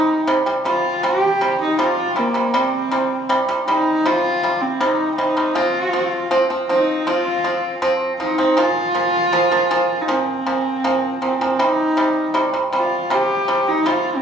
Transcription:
0.00 0.20 C3 medium
0.00 0.21 G3 medium
0.00 0.28 D#4 medium
0.27 0.43 C3 medium
0.27 0.43 G3 medium
0.46 0.62 C3 medium
0.46 0.62 G3 medium
0.65 0.96 C3 medium
0.65 0.96 G3 medium
0.65 1.05 F4 medium
1.03 1.34 C3 medium
1.03 1.34 G3 medium
1.03 1.60 G4 medium
1.41 1.71 C3 medium
1.41 1.72 G3 medium
1.62 1.78 D#4 medium
1.79 2.09 C3 medium
1.79 2.09 G3 medium
1.79 2.20 F4 medium
2.16 2.31 C3 medium
2.16 2.31 G3 medium
2.16 2.57 A#3 medium
2.34 2.50 C3 medium
2.34 2.50 G3 medium
2.54 2.84 C3 medium
2.54 2.84 G3 medium
2.54 3.31 C4 medium
2.91 3.22 C3 medium
2.91 3.22 G3 medium
3.29 3.45 C3 medium
3.29 3.45 G3 medium
3.48 3.64 C3 medium
3.48 3.64 G3 medium
3.68 3.98 C3 medium
3.68 3.98 G3 medium
3.68 4.08 D#4 medium
4.05 4.35 C3 medium
4.05 4.36 G3 medium
4.05 4.63 F4 medium
4.43 4.73 C3 medium
4.43 4.73 G3 medium
4.61 4.82 C4 medium
4.80 5.11 C3 medium
4.80 5.11 G3 medium
4.80 5.15 D#4 medium
5.15 5.33 C3 medium
5.15 5.33 G3 medium
5.15 5.56 D#4 medium
5.37 5.52 C3 medium
5.37 5.52 G3 medium
5.54 5.86 F3 medium
5.54 5.86 C4 medium
5.54 6.30 F4 medium
5.93 6.24 F3 medium
5.93 6.24 C4 medium
6.31 6.46 F3 medium
6.31 6.46 C4 medium
6.50 6.65 F3 medium
6.50 6.65 C4 medium
6.69 6.99 F3 medium
6.69 7.00 C4 medium
6.69 7.09 D#4 medium
7.07 7.37 F3 medium
7.07 7.37 C4 medium
7.07 7.83 F4 medium
7.44 7.75 F3 medium
7.44 7.75 C4 medium
7.82 8.12 F3 medium
7.82 8.12 C4 medium
8.19 8.35 F3 medium
8.19 8.35 C4 medium
8.19 8.59 D#4 medium
8.38 8.54 F3 medium
8.38 8.54 C4 medium
8.57 8.87 A#2 medium
8.57 8.88 F3 medium
8.57 10.03 F4 loud
8.95 9.25 A#2 medium
8.95 9.25 F3 medium
9.33 9.48 A#2 medium
9.33 9.48 F3 medium
9.52 9.67 A#2 medium
9.52 9.67 F3 medium
9.71 10.01 A#2 medium
9.71 10.01 F3 medium
10.01 10.12 D#4 medium
10.08 10.38 A#2 medium
10.08 10.39 F3 medium
10.08 11.23 C4 medium
10.46 10.76 A#2 medium
10.46 10.76 F3 medium
10.84 11.14 A#2 medium
10.84 11.14 F3 medium
11.22 11.37 A#2 medium
11.22 11.37 F3 medium
11.22 11.62 C4 medium
11.41 11.56 A#2 medium
11.41 11.56 F3 medium
11.59 11.89 C3 medium
11.59 11.90 G3 medium
11.59 12.36 D#4 medium
11.97 12.27 C3 medium
11.97 12.27 G3 medium
12.34 12.49 C3 medium
12.34 12.50 G3 medium
12.53 12.69 C3 medium
12.53 12.69 G3 medium
12.72 13.03 C3 medium
12.72 13.03 G3 medium
12.77 13.15 F4 medium
13.10 13.41 C3 medium
13.10 13.41 G3 medium
13.10 13.69 G4 medium
13.48 13.78 C3 medium
13.48 13.78 G3 medium
13.68 13.88 D#4 medium
13.86 14.16 C3 medium
13.86 14.16 G3 medium
13.86 14.17 F4 medium
14.16 14.21 C4 medium

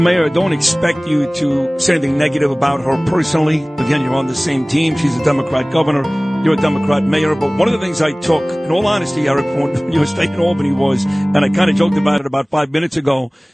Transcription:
0.00 0.92 A2 medium
0.00 0.39 E3 medium
0.00 0.92 C4 soft
0.00 0.12 E4 soft
0.00 0.40 A4 medium
0.14 0.93 E4 soft
0.40 0.67 D3 medium
0.40 0.67 G4 medium
0.67 0.95 E3 medium
0.67 1.79 C5 medium
0.95 2.65 F3 medium
0.95 1.23 F4 soft
1.23 3.19 F4 soft
1.50 3.18 C4 medium
1.80 2.36 G4 soft
2.07 2.93 C3 medium
2.37 2.91 G4 soft
2.66 2.94 F3 medium
2.92 3.22 E3 medium
2.92 3.77 A4 medium
3.23 4.93 D3 medium
3.23 5.46 D4 soft
3.23 3.51 F4 soft
3.52 4.09 F4 soft
3.78 5.49 F3 medium
3.78 4.35 A4 medium
4.10 4.65 F4 soft
4.36 5.46 A2 medium
4.36 5.19 G4 medium
4.67 4.90 F4 soft
4.91 5.21 E3 medium
4.91 5.48 F4 medium
5.19 5.49 D3 medium
5.19 6.03 C5 loud
5.50 6.60 C3 medium
5.50 7.71 A#3 soft
5.50 5.77 E4 soft
5.78 6.32 E4 soft
6.04 7.12 G3 medium
6.04 6.57 A#4 loud
6.33 6.86 E4 soft
6.58 7.70 G2 medium
6.58 7.13 A4 medium
6.87 7.67 E4 soft
7.13 7.66 G3 medium
7.13 7.40 G4 medium
7.41 8.25 A4 medium
7.69 9.92 F3 medium
7.69 7.95 F4 soft
7.97 8.80 F4 soft
8.23 9.08 C4 medium
8.23 9.37 G4 medium
8.81 9.92 C3 medium
8.81 9.64 F4 medium
9.10 9.37 C4 soft
9.37 9.90 C4 medium
9.37 9.93 A4 medium
9.65 9.89 F4 soft
9.92 12.18 G2 medium
9.92 11.91 A#4 medium
10.22 10.76 D4 soft
10.47 11.61 G3 medium
10.77 11.33 D4 soft
11.05 12.17 D3 medium
11.34 11.91 D4 soft
11.62 12.17 G3 medium
11.92 12.18 D4 soft
11.92 12.18 A#4 medium

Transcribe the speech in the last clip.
Mayor, I don't expect you to say anything negative about her personally. Again, you're on the same team. She's a Democrat governor. You're a Democrat mayor. But one of the things I took, in all honesty, Eric, when you were staying in Albany was, and I kind of joked about it about five minutes ago,